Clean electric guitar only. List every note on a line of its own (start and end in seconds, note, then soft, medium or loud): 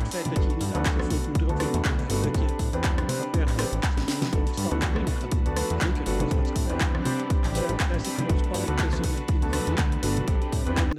0.00 0.10 D4 medium
0.00 0.11 G4 medium
0.00 0.11 B4 loud
0.11 0.25 C4 medium
0.11 0.25 D4 medium
0.11 0.24 G4 medium
0.11 0.24 B4 medium
0.25 0.35 D4 soft
0.25 0.36 G4 medium
0.25 0.36 B4 medium
0.35 0.50 A3 medium
0.35 0.50 D4 medium
0.35 0.50 F#4 medium
0.50 0.75 D4 soft
0.50 0.74 F#4 medium
0.50 0.73 B4 medium
0.74 0.84 D4 medium
0.74 0.85 F#4 medium
0.74 0.85 B4 medium
0.85 1.08 A3 medium
0.85 1.09 D4 loud
0.85 1.10 F#4 loud
1.10 1.59 A3 medium
1.10 1.60 D4 medium
1.10 1.59 F#4 medium
1.10 1.61 B4 medium
1.59 1.83 A3 medium
1.59 1.83 D4 medium
1.59 1.84 F#4 medium
1.59 1.84 B4 medium
1.84 2.08 A3 medium
1.84 2.08 D4 medium
1.84 2.09 F#4 medium
1.84 2.10 B4 medium
2.09 2.23 A3 medium
2.09 2.24 D4 medium
2.09 2.23 F#4 medium
2.09 2.21 B4 medium
2.23 2.33 D4 soft
2.23 2.34 F#4 soft
2.23 2.34 B4 medium
2.34 2.48 C4 medium
2.34 2.48 D4 medium
2.34 2.47 G4 loud
2.34 2.46 B4 medium
2.47 2.73 D4 soft
2.47 2.72 G4 soft
2.47 2.71 B4 medium
2.72 2.82 D4 soft
2.72 2.83 G4 medium
2.72 2.83 B4 medium
2.83 3.07 C4 medium
2.83 3.08 D4 medium
2.83 3.08 G4 medium
2.83 3.09 B4 loud
3.08 3.22 C4 medium
3.08 3.23 D4 medium
3.08 3.22 G4 medium
3.08 3.21 B4 medium
3.22 3.57 D4 soft
3.22 3.58 G4 soft
3.22 3.58 B4 medium
3.57 3.81 C4 medium
3.57 3.82 D4 medium
3.57 3.82 G4 medium
3.57 3.83 B4 medium
3.83 4.06 C4 medium
3.83 4.07 D4 medium
3.83 4.07 G4 medium
3.83 4.08 B4 loud
4.07 4.21 C4 medium
4.07 4.22 D4 medium
4.07 4.21 G4 medium
4.07 4.20 B4 medium
4.21 4.31 D4 soft
4.21 4.33 G4 medium
4.21 4.32 B4 medium
4.32 4.46 A3 medium
4.32 4.47 D4 medium
4.32 4.46 F#4 medium
4.32 4.45 B4 loud
4.46 4.72 D4 medium
4.46 4.71 F#4 soft
4.46 4.70 B4 medium
4.71 4.81 D4 medium
4.71 4.82 F#4 medium
4.71 4.82 B4 medium
4.82 5.05 A3 medium
4.82 5.06 D4 loud
4.82 5.07 F#4 medium
4.82 5.08 B4 medium
5.06 5.56 A3 medium
5.06 5.57 D4 medium
5.06 5.56 F#4 medium
5.06 5.58 B4 medium
5.56 5.80 A3 medium
5.56 5.80 D4 medium
5.56 5.81 F#4 medium
5.56 5.81 B4 medium
5.82 6.06 F#4 medium
5.82 6.06 B4 medium
6.06 6.20 A3 medium
6.06 6.20 D4 medium
6.06 6.19 F#4 medium
6.06 6.19 B4 medium
6.20 6.30 D4 soft
6.20 6.31 F#4 medium
6.20 6.31 B4 medium
6.31 6.45 C4 medium
6.31 6.45 D4 medium
6.31 6.45 G4 loud
6.31 6.44 B4 medium
6.45 6.71 D4 soft
6.45 6.70 G4 medium
6.45 6.69 B4 medium
6.70 6.80 D4 medium
6.70 6.80 G4 medium
6.70 6.81 B4 medium
6.80 7.04 C4 medium
6.80 7.05 G4 medium
6.80 7.06 B4 loud
7.05 7.53 C4 medium
7.05 7.55 D4 medium
7.05 7.56 G4 medium
7.05 7.56 B4 medium
7.55 7.78 C4 medium
7.55 7.79 D4 medium
7.55 7.79 G4 medium
7.55 7.80 B4 medium
7.80 8.03 C4 medium
7.80 8.03 D4 medium
7.80 8.04 G4 medium
7.80 8.05 B4 medium
8.04 8.18 C4 medium
8.04 8.19 D4 medium
8.04 8.18 G4 medium
8.04 8.17 B4 medium
8.18 8.28 D4 soft
8.18 8.29 G4 medium
8.18 8.29 B4 medium
8.29 8.68 A3 medium
8.29 8.68 D4 medium
8.29 8.67 F#4 medium
8.29 8.66 B4 medium
8.67 8.78 D4 soft
8.67 8.78 F#4 medium
8.67 8.78 B4 medium
8.78 9.01 A3 loud
8.78 9.02 D4 medium
8.78 9.03 F#4 loud
8.78 9.03 B4 loud
9.03 9.17 A3 medium
9.03 9.17 D4 medium
9.03 9.16 F#4 medium
9.03 9.15 B4 medium
9.16 9.52 D4 soft
9.16 9.52 F#4 soft
9.16 9.53 B4 medium
9.52 9.76 A3 medium
9.52 9.76 D4 medium
9.52 9.77 F#4 medium
9.52 9.77 B4 medium
9.77 10.01 A3 medium
9.77 10.01 D4 medium
9.77 10.03 B4 medium
10.02 10.16 A3 medium
10.02 10.17 D4 medium
10.02 10.16 F#4 medium
10.02 10.15 B4 medium
10.16 10.26 D4 soft
10.16 10.27 F#4 medium
10.16 10.27 B4 medium
10.27 10.41 C4 medium
10.27 10.41 D4 medium
10.27 10.41 G4 loud
10.27 10.39 B4 loud
10.41 10.66 D4 soft
10.41 10.65 G4 medium
10.41 10.64 B4 medium
10.65 10.76 D4 medium
10.65 10.76 G4 medium
10.65 10.77 B4 medium
10.76 10.93 C4 medium
10.76 10.93 D4 loud
10.76 10.93 G4 loud
10.76 10.93 B4 loud